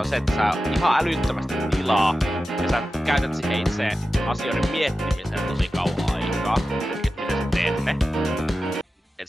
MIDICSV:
0, 0, Header, 1, 5, 480
1, 0, Start_track
1, 0, Tempo, 482703
1, 279, Time_signature, 4, 2, 24, 8
1, 8762, End_track
2, 0, Start_track
2, 0, Title_t, "Clean electric guitar"
2, 0, Program_c, 0, 27
2, 278, Note_on_c, 0, 54, 72
2, 288, Note_on_c, 0, 60, 76
2, 292, Note_on_c, 0, 63, 72
2, 300, Note_on_c, 0, 68, 91
2, 403, Note_off_c, 0, 68, 0
2, 404, Note_off_c, 0, 63, 0
2, 414, Note_off_c, 0, 60, 0
2, 420, Note_off_c, 0, 54, 0
2, 527, Note_on_c, 0, 54, 67
2, 532, Note_on_c, 0, 60, 63
2, 538, Note_on_c, 0, 63, 68
2, 539, Note_on_c, 0, 68, 77
2, 635, Note_off_c, 0, 54, 0
2, 637, Note_off_c, 0, 68, 0
2, 638, Note_off_c, 0, 60, 0
2, 641, Note_off_c, 0, 63, 0
2, 649, Note_on_c, 0, 68, 59
2, 654, Note_on_c, 0, 60, 62
2, 655, Note_on_c, 0, 63, 65
2, 663, Note_on_c, 0, 54, 55
2, 747, Note_off_c, 0, 68, 0
2, 748, Note_off_c, 0, 54, 0
2, 750, Note_off_c, 0, 60, 0
2, 750, Note_off_c, 0, 63, 0
2, 760, Note_on_c, 0, 54, 65
2, 763, Note_on_c, 0, 60, 78
2, 766, Note_on_c, 0, 63, 78
2, 771, Note_on_c, 0, 68, 86
2, 869, Note_off_c, 0, 68, 0
2, 879, Note_off_c, 0, 63, 0
2, 885, Note_off_c, 0, 60, 0
2, 901, Note_off_c, 0, 54, 0
2, 1142, Note_on_c, 0, 68, 60
2, 1144, Note_on_c, 0, 63, 58
2, 1152, Note_on_c, 0, 60, 51
2, 1155, Note_on_c, 0, 54, 44
2, 1234, Note_off_c, 0, 68, 0
2, 1235, Note_off_c, 0, 63, 0
2, 1239, Note_off_c, 0, 60, 0
2, 1240, Note_off_c, 0, 54, 0
2, 1491, Note_on_c, 0, 54, 77
2, 1499, Note_on_c, 0, 60, 71
2, 1503, Note_on_c, 0, 63, 74
2, 1508, Note_on_c, 0, 68, 79
2, 1622, Note_off_c, 0, 68, 0
2, 1627, Note_off_c, 0, 54, 0
2, 1627, Note_off_c, 0, 63, 0
2, 1629, Note_off_c, 0, 60, 0
2, 1870, Note_on_c, 0, 68, 74
2, 1879, Note_on_c, 0, 63, 74
2, 1882, Note_on_c, 0, 60, 68
2, 1887, Note_on_c, 0, 54, 68
2, 1963, Note_off_c, 0, 54, 0
2, 1966, Note_off_c, 0, 60, 0
2, 1975, Note_off_c, 0, 63, 0
2, 1975, Note_off_c, 0, 68, 0
2, 2217, Note_on_c, 0, 53, 83
2, 2228, Note_on_c, 0, 60, 82
2, 2230, Note_on_c, 0, 63, 82
2, 2235, Note_on_c, 0, 68, 88
2, 2350, Note_off_c, 0, 53, 0
2, 2350, Note_off_c, 0, 63, 0
2, 2350, Note_off_c, 0, 68, 0
2, 2353, Note_off_c, 0, 60, 0
2, 2464, Note_on_c, 0, 53, 53
2, 2467, Note_on_c, 0, 60, 64
2, 2475, Note_on_c, 0, 63, 71
2, 2482, Note_on_c, 0, 68, 68
2, 2564, Note_off_c, 0, 53, 0
2, 2566, Note_off_c, 0, 60, 0
2, 2570, Note_off_c, 0, 63, 0
2, 2574, Note_off_c, 0, 68, 0
2, 2585, Note_on_c, 0, 68, 59
2, 2586, Note_on_c, 0, 63, 58
2, 2594, Note_on_c, 0, 60, 57
2, 2597, Note_on_c, 0, 53, 50
2, 2674, Note_off_c, 0, 53, 0
2, 2676, Note_off_c, 0, 68, 0
2, 2677, Note_off_c, 0, 63, 0
2, 2681, Note_off_c, 0, 60, 0
2, 2686, Note_on_c, 0, 53, 86
2, 2694, Note_on_c, 0, 63, 85
2, 2695, Note_on_c, 0, 60, 76
2, 2699, Note_on_c, 0, 68, 78
2, 2802, Note_off_c, 0, 63, 0
2, 2803, Note_off_c, 0, 68, 0
2, 2808, Note_off_c, 0, 60, 0
2, 2825, Note_off_c, 0, 53, 0
2, 3050, Note_on_c, 0, 68, 70
2, 3055, Note_on_c, 0, 63, 59
2, 3060, Note_on_c, 0, 60, 57
2, 3064, Note_on_c, 0, 53, 48
2, 3149, Note_off_c, 0, 68, 0
2, 3151, Note_off_c, 0, 63, 0
2, 3154, Note_off_c, 0, 60, 0
2, 3156, Note_off_c, 0, 53, 0
2, 3408, Note_on_c, 0, 53, 72
2, 3411, Note_on_c, 0, 60, 71
2, 3418, Note_on_c, 0, 63, 72
2, 3422, Note_on_c, 0, 68, 77
2, 3526, Note_off_c, 0, 63, 0
2, 3527, Note_off_c, 0, 68, 0
2, 3535, Note_off_c, 0, 60, 0
2, 3546, Note_off_c, 0, 53, 0
2, 4122, Note_on_c, 0, 56, 82
2, 4123, Note_on_c, 0, 61, 87
2, 4135, Note_on_c, 0, 65, 89
2, 4136, Note_on_c, 0, 72, 91
2, 4239, Note_off_c, 0, 72, 0
2, 4240, Note_off_c, 0, 65, 0
2, 4244, Note_off_c, 0, 61, 0
2, 4263, Note_off_c, 0, 56, 0
2, 4360, Note_on_c, 0, 56, 62
2, 4366, Note_on_c, 0, 61, 61
2, 4373, Note_on_c, 0, 65, 67
2, 4378, Note_on_c, 0, 72, 64
2, 4473, Note_off_c, 0, 56, 0
2, 4474, Note_off_c, 0, 72, 0
2, 4476, Note_off_c, 0, 61, 0
2, 4479, Note_off_c, 0, 65, 0
2, 4486, Note_on_c, 0, 72, 57
2, 4494, Note_on_c, 0, 61, 55
2, 4494, Note_on_c, 0, 65, 58
2, 4501, Note_on_c, 0, 56, 54
2, 4585, Note_off_c, 0, 56, 0
2, 4587, Note_off_c, 0, 72, 0
2, 4591, Note_off_c, 0, 61, 0
2, 4591, Note_off_c, 0, 65, 0
2, 4597, Note_on_c, 0, 56, 72
2, 4607, Note_on_c, 0, 61, 75
2, 4614, Note_on_c, 0, 72, 79
2, 4615, Note_on_c, 0, 65, 74
2, 4730, Note_off_c, 0, 72, 0
2, 4733, Note_off_c, 0, 65, 0
2, 4735, Note_off_c, 0, 61, 0
2, 4741, Note_off_c, 0, 56, 0
2, 4964, Note_on_c, 0, 72, 55
2, 4967, Note_on_c, 0, 65, 56
2, 4972, Note_on_c, 0, 61, 52
2, 4979, Note_on_c, 0, 56, 42
2, 5066, Note_off_c, 0, 72, 0
2, 5067, Note_off_c, 0, 65, 0
2, 5070, Note_off_c, 0, 61, 0
2, 5073, Note_off_c, 0, 56, 0
2, 5320, Note_on_c, 0, 56, 86
2, 5328, Note_on_c, 0, 61, 66
2, 5337, Note_on_c, 0, 65, 78
2, 5340, Note_on_c, 0, 72, 89
2, 5445, Note_off_c, 0, 72, 0
2, 5452, Note_off_c, 0, 65, 0
2, 5454, Note_off_c, 0, 61, 0
2, 5462, Note_off_c, 0, 56, 0
2, 6176, Note_on_c, 0, 70, 79
2, 6183, Note_on_c, 0, 56, 70
2, 6183, Note_on_c, 0, 65, 67
2, 6184, Note_on_c, 0, 61, 68
2, 6273, Note_off_c, 0, 56, 0
2, 6281, Note_off_c, 0, 61, 0
2, 6285, Note_on_c, 0, 56, 66
2, 6292, Note_off_c, 0, 65, 0
2, 6293, Note_on_c, 0, 61, 63
2, 6295, Note_off_c, 0, 70, 0
2, 6299, Note_on_c, 0, 72, 60
2, 6304, Note_on_c, 0, 65, 65
2, 6395, Note_off_c, 0, 56, 0
2, 6399, Note_off_c, 0, 61, 0
2, 6402, Note_off_c, 0, 72, 0
2, 6404, Note_off_c, 0, 65, 0
2, 6661, Note_on_c, 0, 70, 62
2, 6664, Note_on_c, 0, 65, 52
2, 6670, Note_on_c, 0, 61, 57
2, 6673, Note_on_c, 0, 56, 55
2, 6754, Note_off_c, 0, 70, 0
2, 6755, Note_off_c, 0, 65, 0
2, 6758, Note_off_c, 0, 61, 0
2, 6760, Note_off_c, 0, 56, 0
2, 6771, Note_on_c, 0, 56, 79
2, 6773, Note_on_c, 0, 61, 81
2, 6777, Note_on_c, 0, 65, 95
2, 6787, Note_on_c, 0, 70, 91
2, 6881, Note_off_c, 0, 70, 0
2, 6890, Note_off_c, 0, 61, 0
2, 6891, Note_off_c, 0, 65, 0
2, 6967, Note_off_c, 0, 56, 0
2, 7136, Note_on_c, 0, 72, 66
2, 7143, Note_on_c, 0, 65, 58
2, 7149, Note_on_c, 0, 61, 48
2, 7151, Note_on_c, 0, 56, 47
2, 7231, Note_off_c, 0, 72, 0
2, 7234, Note_off_c, 0, 56, 0
2, 7235, Note_off_c, 0, 65, 0
2, 7237, Note_off_c, 0, 61, 0
2, 7246, Note_on_c, 0, 56, 67
2, 7250, Note_on_c, 0, 61, 78
2, 7258, Note_on_c, 0, 65, 71
2, 7265, Note_on_c, 0, 70, 80
2, 7364, Note_off_c, 0, 70, 0
2, 7371, Note_off_c, 0, 65, 0
2, 7378, Note_off_c, 0, 61, 0
2, 7384, Note_off_c, 0, 56, 0
2, 7607, Note_on_c, 0, 70, 85
2, 7619, Note_on_c, 0, 65, 68
2, 7620, Note_on_c, 0, 61, 61
2, 7622, Note_on_c, 0, 56, 61
2, 7713, Note_off_c, 0, 56, 0
2, 7717, Note_off_c, 0, 61, 0
2, 7722, Note_off_c, 0, 65, 0
2, 7724, Note_off_c, 0, 70, 0
2, 8091, Note_on_c, 0, 70, 82
2, 8099, Note_on_c, 0, 63, 83
2, 8104, Note_on_c, 0, 61, 70
2, 8108, Note_on_c, 0, 54, 72
2, 8190, Note_off_c, 0, 54, 0
2, 8196, Note_off_c, 0, 61, 0
2, 8200, Note_off_c, 0, 63, 0
2, 8202, Note_on_c, 0, 54, 62
2, 8208, Note_on_c, 0, 61, 54
2, 8212, Note_on_c, 0, 63, 65
2, 8216, Note_off_c, 0, 70, 0
2, 8220, Note_on_c, 0, 72, 59
2, 8313, Note_off_c, 0, 54, 0
2, 8316, Note_off_c, 0, 61, 0
2, 8318, Note_off_c, 0, 63, 0
2, 8322, Note_off_c, 0, 72, 0
2, 8568, Note_on_c, 0, 70, 68
2, 8578, Note_on_c, 0, 63, 65
2, 8585, Note_on_c, 0, 61, 60
2, 8588, Note_on_c, 0, 54, 51
2, 8667, Note_off_c, 0, 70, 0
2, 8672, Note_off_c, 0, 63, 0
2, 8675, Note_off_c, 0, 61, 0
2, 8676, Note_off_c, 0, 54, 0
2, 8690, Note_on_c, 0, 54, 71
2, 8695, Note_on_c, 0, 61, 88
2, 8698, Note_on_c, 0, 63, 92
2, 8704, Note_on_c, 0, 70, 83
2, 8762, Note_off_c, 0, 54, 0
2, 8762, Note_off_c, 0, 61, 0
2, 8762, Note_off_c, 0, 63, 0
2, 8762, Note_off_c, 0, 70, 0
2, 8762, End_track
3, 0, Start_track
3, 0, Title_t, "Picked electric bass"
3, 0, Program_c, 1, 34
3, 41, Note_on_c, 1, 37, 96
3, 241, Note_off_c, 1, 37, 0
3, 276, Note_on_c, 1, 39, 105
3, 479, Note_off_c, 1, 39, 0
3, 649, Note_on_c, 1, 39, 95
3, 743, Note_off_c, 1, 39, 0
3, 1001, Note_on_c, 1, 36, 80
3, 1202, Note_off_c, 1, 36, 0
3, 1238, Note_on_c, 1, 36, 103
3, 1440, Note_off_c, 1, 36, 0
3, 1483, Note_on_c, 1, 39, 71
3, 1683, Note_off_c, 1, 39, 0
3, 1721, Note_on_c, 1, 42, 85
3, 1922, Note_off_c, 1, 42, 0
3, 1970, Note_on_c, 1, 39, 83
3, 2167, Note_off_c, 1, 39, 0
3, 2204, Note_on_c, 1, 41, 107
3, 2404, Note_off_c, 1, 41, 0
3, 2573, Note_on_c, 1, 41, 96
3, 2666, Note_off_c, 1, 41, 0
3, 2925, Note_on_c, 1, 39, 78
3, 3125, Note_off_c, 1, 39, 0
3, 3161, Note_on_c, 1, 39, 83
3, 3363, Note_off_c, 1, 39, 0
3, 3413, Note_on_c, 1, 41, 99
3, 3647, Note_off_c, 1, 41, 0
3, 3647, Note_on_c, 1, 44, 77
3, 3846, Note_off_c, 1, 44, 0
3, 3890, Note_on_c, 1, 32, 95
3, 4088, Note_off_c, 1, 32, 0
3, 4121, Note_on_c, 1, 34, 109
3, 4322, Note_off_c, 1, 34, 0
3, 4506, Note_on_c, 1, 34, 90
3, 4594, Note_off_c, 1, 34, 0
3, 4850, Note_on_c, 1, 32, 75
3, 5048, Note_off_c, 1, 32, 0
3, 5215, Note_on_c, 1, 32, 84
3, 5307, Note_off_c, 1, 32, 0
3, 5329, Note_on_c, 1, 34, 84
3, 5433, Note_off_c, 1, 34, 0
3, 5458, Note_on_c, 1, 37, 82
3, 5549, Note_off_c, 1, 37, 0
3, 5704, Note_on_c, 1, 29, 75
3, 5792, Note_off_c, 1, 29, 0
3, 5811, Note_on_c, 1, 30, 88
3, 5914, Note_off_c, 1, 30, 0
3, 5934, Note_on_c, 1, 32, 88
3, 6026, Note_off_c, 1, 32, 0
3, 6051, Note_on_c, 1, 34, 115
3, 6354, Note_off_c, 1, 34, 0
3, 6413, Note_on_c, 1, 34, 74
3, 6506, Note_off_c, 1, 34, 0
3, 6527, Note_on_c, 1, 37, 78
3, 6725, Note_off_c, 1, 37, 0
3, 7248, Note_on_c, 1, 37, 76
3, 7446, Note_off_c, 1, 37, 0
3, 7489, Note_on_c, 1, 34, 79
3, 7686, Note_off_c, 1, 34, 0
3, 7732, Note_on_c, 1, 37, 93
3, 7928, Note_off_c, 1, 37, 0
3, 7966, Note_on_c, 1, 39, 111
3, 8271, Note_off_c, 1, 39, 0
3, 8340, Note_on_c, 1, 39, 84
3, 8429, Note_off_c, 1, 39, 0
3, 8447, Note_on_c, 1, 42, 82
3, 8645, Note_off_c, 1, 42, 0
3, 8762, End_track
4, 0, Start_track
4, 0, Title_t, "Muted clean electric guitar strokes"
4, 172, Note_on_c, 9, 29, 38
4, 272, Note_off_c, 9, 29, 0
4, 415, Note_on_c, 9, 29, 43
4, 515, Note_off_c, 9, 29, 0
4, 881, Note_on_c, 9, 29, 46
4, 981, Note_off_c, 9, 29, 0
4, 1005, Note_on_c, 9, 29, 34
4, 1104, Note_off_c, 9, 29, 0
4, 1382, Note_on_c, 9, 29, 40
4, 1481, Note_off_c, 9, 29, 0
4, 1634, Note_on_c, 9, 29, 45
4, 1733, Note_off_c, 9, 29, 0
4, 1741, Note_on_c, 9, 29, 43
4, 1841, Note_off_c, 9, 29, 0
4, 1975, Note_on_c, 9, 29, 36
4, 2075, Note_off_c, 9, 29, 0
4, 2113, Note_on_c, 9, 29, 45
4, 2212, Note_off_c, 9, 29, 0
4, 2362, Note_on_c, 9, 29, 47
4, 2461, Note_off_c, 9, 29, 0
4, 2814, Note_on_c, 9, 29, 45
4, 2914, Note_off_c, 9, 29, 0
4, 2930, Note_on_c, 9, 29, 37
4, 3030, Note_off_c, 9, 29, 0
4, 3291, Note_on_c, 9, 29, 48
4, 3391, Note_off_c, 9, 29, 0
4, 3538, Note_on_c, 9, 29, 44
4, 3637, Note_off_c, 9, 29, 0
4, 3645, Note_on_c, 9, 29, 36
4, 3745, Note_off_c, 9, 29, 0
4, 3763, Note_on_c, 9, 29, 47
4, 3863, Note_off_c, 9, 29, 0
4, 4004, Note_on_c, 9, 29, 37
4, 4104, Note_off_c, 9, 29, 0
4, 4250, Note_on_c, 9, 29, 43
4, 4350, Note_off_c, 9, 29, 0
4, 4741, Note_on_c, 9, 29, 44
4, 4839, Note_off_c, 9, 29, 0
4, 4839, Note_on_c, 9, 29, 42
4, 4939, Note_off_c, 9, 29, 0
4, 5206, Note_on_c, 9, 29, 43
4, 5306, Note_off_c, 9, 29, 0
4, 5457, Note_on_c, 9, 29, 41
4, 5557, Note_off_c, 9, 29, 0
4, 5565, Note_on_c, 9, 29, 40
4, 5664, Note_off_c, 9, 29, 0
4, 5693, Note_on_c, 9, 29, 33
4, 5792, Note_off_c, 9, 29, 0
4, 5936, Note_on_c, 9, 29, 42
4, 6036, Note_off_c, 9, 29, 0
4, 6052, Note_on_c, 9, 29, 36
4, 6152, Note_off_c, 9, 29, 0
4, 6414, Note_on_c, 9, 29, 55
4, 6513, Note_off_c, 9, 29, 0
4, 6523, Note_on_c, 9, 29, 39
4, 6623, Note_off_c, 9, 29, 0
4, 6892, Note_on_c, 9, 29, 44
4, 6992, Note_off_c, 9, 29, 0
4, 7012, Note_on_c, 9, 29, 44
4, 7111, Note_off_c, 9, 29, 0
4, 7375, Note_on_c, 9, 29, 45
4, 7475, Note_off_c, 9, 29, 0
4, 7488, Note_on_c, 9, 29, 44
4, 7588, Note_off_c, 9, 29, 0
4, 7725, Note_on_c, 9, 29, 34
4, 7825, Note_off_c, 9, 29, 0
4, 7857, Note_on_c, 9, 29, 41
4, 7956, Note_off_c, 9, 29, 0
4, 7976, Note_on_c, 9, 29, 32
4, 8076, Note_off_c, 9, 29, 0
4, 8337, Note_on_c, 9, 29, 40
4, 8435, Note_off_c, 9, 29, 0
4, 8435, Note_on_c, 9, 29, 40
4, 8535, Note_off_c, 9, 29, 0
4, 8762, End_track
5, 0, Start_track
5, 0, Title_t, "Drums"
5, 35, Note_on_c, 9, 46, 61
5, 134, Note_off_c, 9, 46, 0
5, 154, Note_on_c, 9, 42, 41
5, 254, Note_off_c, 9, 42, 0
5, 273, Note_on_c, 9, 42, 89
5, 276, Note_on_c, 9, 36, 121
5, 372, Note_off_c, 9, 42, 0
5, 375, Note_off_c, 9, 36, 0
5, 519, Note_on_c, 9, 42, 81
5, 618, Note_off_c, 9, 42, 0
5, 640, Note_on_c, 9, 42, 47
5, 739, Note_off_c, 9, 42, 0
5, 756, Note_on_c, 9, 36, 110
5, 760, Note_on_c, 9, 38, 97
5, 762, Note_on_c, 9, 39, 77
5, 855, Note_off_c, 9, 36, 0
5, 859, Note_off_c, 9, 38, 0
5, 862, Note_off_c, 9, 39, 0
5, 993, Note_on_c, 9, 42, 63
5, 1092, Note_off_c, 9, 42, 0
5, 1112, Note_on_c, 9, 42, 47
5, 1131, Note_on_c, 9, 38, 31
5, 1212, Note_off_c, 9, 42, 0
5, 1227, Note_on_c, 9, 42, 78
5, 1230, Note_off_c, 9, 38, 0
5, 1230, Note_on_c, 9, 36, 109
5, 1327, Note_off_c, 9, 42, 0
5, 1330, Note_off_c, 9, 36, 0
5, 1482, Note_on_c, 9, 42, 62
5, 1581, Note_off_c, 9, 42, 0
5, 1592, Note_on_c, 9, 42, 37
5, 1691, Note_off_c, 9, 42, 0
5, 1716, Note_on_c, 9, 36, 101
5, 1718, Note_on_c, 9, 38, 98
5, 1720, Note_on_c, 9, 39, 76
5, 1815, Note_off_c, 9, 36, 0
5, 1817, Note_off_c, 9, 38, 0
5, 1820, Note_off_c, 9, 39, 0
5, 1846, Note_on_c, 9, 42, 40
5, 1945, Note_off_c, 9, 42, 0
5, 1955, Note_on_c, 9, 46, 64
5, 2055, Note_off_c, 9, 46, 0
5, 2072, Note_on_c, 9, 42, 40
5, 2171, Note_off_c, 9, 42, 0
5, 2193, Note_on_c, 9, 42, 85
5, 2199, Note_on_c, 9, 36, 120
5, 2293, Note_off_c, 9, 42, 0
5, 2298, Note_off_c, 9, 36, 0
5, 2435, Note_on_c, 9, 42, 74
5, 2534, Note_off_c, 9, 42, 0
5, 2563, Note_on_c, 9, 42, 47
5, 2662, Note_off_c, 9, 42, 0
5, 2681, Note_on_c, 9, 36, 106
5, 2684, Note_on_c, 9, 38, 97
5, 2686, Note_on_c, 9, 39, 78
5, 2781, Note_off_c, 9, 36, 0
5, 2783, Note_off_c, 9, 38, 0
5, 2786, Note_off_c, 9, 39, 0
5, 2917, Note_on_c, 9, 42, 62
5, 3017, Note_off_c, 9, 42, 0
5, 3035, Note_on_c, 9, 42, 43
5, 3054, Note_on_c, 9, 38, 34
5, 3135, Note_off_c, 9, 42, 0
5, 3153, Note_off_c, 9, 38, 0
5, 3156, Note_on_c, 9, 42, 75
5, 3158, Note_on_c, 9, 36, 112
5, 3255, Note_off_c, 9, 42, 0
5, 3257, Note_off_c, 9, 36, 0
5, 3307, Note_on_c, 9, 42, 36
5, 3407, Note_off_c, 9, 42, 0
5, 3407, Note_on_c, 9, 42, 74
5, 3506, Note_off_c, 9, 42, 0
5, 3521, Note_on_c, 9, 42, 38
5, 3621, Note_off_c, 9, 42, 0
5, 3641, Note_on_c, 9, 36, 93
5, 3642, Note_on_c, 9, 38, 103
5, 3644, Note_on_c, 9, 39, 86
5, 3740, Note_off_c, 9, 36, 0
5, 3741, Note_off_c, 9, 38, 0
5, 3744, Note_off_c, 9, 39, 0
5, 3880, Note_on_c, 9, 46, 58
5, 3979, Note_off_c, 9, 46, 0
5, 3992, Note_on_c, 9, 42, 41
5, 4091, Note_off_c, 9, 42, 0
5, 4111, Note_on_c, 9, 42, 93
5, 4120, Note_on_c, 9, 36, 123
5, 4210, Note_off_c, 9, 42, 0
5, 4219, Note_off_c, 9, 36, 0
5, 4363, Note_on_c, 9, 42, 78
5, 4462, Note_off_c, 9, 42, 0
5, 4490, Note_on_c, 9, 42, 44
5, 4589, Note_off_c, 9, 42, 0
5, 4605, Note_on_c, 9, 36, 104
5, 4614, Note_on_c, 9, 38, 96
5, 4617, Note_on_c, 9, 39, 82
5, 4704, Note_off_c, 9, 36, 0
5, 4714, Note_off_c, 9, 38, 0
5, 4716, Note_off_c, 9, 39, 0
5, 4725, Note_on_c, 9, 42, 35
5, 4825, Note_off_c, 9, 42, 0
5, 4845, Note_on_c, 9, 42, 72
5, 4945, Note_off_c, 9, 42, 0
5, 4961, Note_on_c, 9, 42, 44
5, 5061, Note_off_c, 9, 42, 0
5, 5079, Note_on_c, 9, 36, 111
5, 5079, Note_on_c, 9, 42, 72
5, 5178, Note_off_c, 9, 36, 0
5, 5179, Note_off_c, 9, 42, 0
5, 5226, Note_on_c, 9, 42, 39
5, 5326, Note_off_c, 9, 42, 0
5, 5341, Note_on_c, 9, 42, 67
5, 5441, Note_off_c, 9, 42, 0
5, 5447, Note_on_c, 9, 42, 36
5, 5547, Note_off_c, 9, 42, 0
5, 5562, Note_on_c, 9, 36, 105
5, 5576, Note_on_c, 9, 38, 58
5, 5662, Note_off_c, 9, 36, 0
5, 5675, Note_off_c, 9, 38, 0
5, 5705, Note_on_c, 9, 38, 64
5, 5804, Note_off_c, 9, 38, 0
5, 5822, Note_on_c, 9, 38, 92
5, 5922, Note_off_c, 9, 38, 0
5, 5945, Note_on_c, 9, 38, 81
5, 6044, Note_off_c, 9, 38, 0
5, 6045, Note_on_c, 9, 36, 114
5, 6049, Note_on_c, 9, 42, 90
5, 6145, Note_off_c, 9, 36, 0
5, 6148, Note_off_c, 9, 42, 0
5, 6179, Note_on_c, 9, 42, 35
5, 6279, Note_off_c, 9, 42, 0
5, 6290, Note_on_c, 9, 42, 83
5, 6390, Note_off_c, 9, 42, 0
5, 6414, Note_on_c, 9, 42, 47
5, 6513, Note_off_c, 9, 42, 0
5, 6525, Note_on_c, 9, 36, 94
5, 6536, Note_on_c, 9, 38, 112
5, 6538, Note_on_c, 9, 39, 75
5, 6624, Note_off_c, 9, 36, 0
5, 6635, Note_off_c, 9, 38, 0
5, 6638, Note_off_c, 9, 39, 0
5, 6643, Note_on_c, 9, 42, 35
5, 6742, Note_off_c, 9, 42, 0
5, 6765, Note_on_c, 9, 42, 71
5, 6865, Note_off_c, 9, 42, 0
5, 6887, Note_on_c, 9, 42, 43
5, 6906, Note_on_c, 9, 38, 32
5, 6987, Note_off_c, 9, 42, 0
5, 7000, Note_on_c, 9, 36, 108
5, 7000, Note_on_c, 9, 42, 79
5, 7005, Note_off_c, 9, 38, 0
5, 7099, Note_off_c, 9, 36, 0
5, 7099, Note_off_c, 9, 42, 0
5, 7256, Note_on_c, 9, 42, 65
5, 7355, Note_off_c, 9, 42, 0
5, 7364, Note_on_c, 9, 42, 40
5, 7464, Note_off_c, 9, 42, 0
5, 7483, Note_on_c, 9, 36, 98
5, 7489, Note_on_c, 9, 38, 103
5, 7491, Note_on_c, 9, 39, 78
5, 7583, Note_off_c, 9, 36, 0
5, 7588, Note_off_c, 9, 38, 0
5, 7591, Note_off_c, 9, 39, 0
5, 7624, Note_on_c, 9, 42, 37
5, 7724, Note_off_c, 9, 42, 0
5, 7728, Note_on_c, 9, 46, 55
5, 7828, Note_off_c, 9, 46, 0
5, 7844, Note_on_c, 9, 42, 36
5, 7944, Note_off_c, 9, 42, 0
5, 7963, Note_on_c, 9, 36, 123
5, 7966, Note_on_c, 9, 42, 85
5, 8063, Note_off_c, 9, 36, 0
5, 8065, Note_off_c, 9, 42, 0
5, 8086, Note_on_c, 9, 42, 31
5, 8186, Note_off_c, 9, 42, 0
5, 8203, Note_on_c, 9, 42, 76
5, 8302, Note_off_c, 9, 42, 0
5, 8323, Note_on_c, 9, 42, 52
5, 8422, Note_off_c, 9, 42, 0
5, 8440, Note_on_c, 9, 36, 104
5, 8445, Note_on_c, 9, 38, 108
5, 8447, Note_on_c, 9, 39, 88
5, 8540, Note_off_c, 9, 36, 0
5, 8544, Note_off_c, 9, 38, 0
5, 8547, Note_off_c, 9, 39, 0
5, 8672, Note_on_c, 9, 42, 65
5, 8762, Note_off_c, 9, 42, 0
5, 8762, End_track
0, 0, End_of_file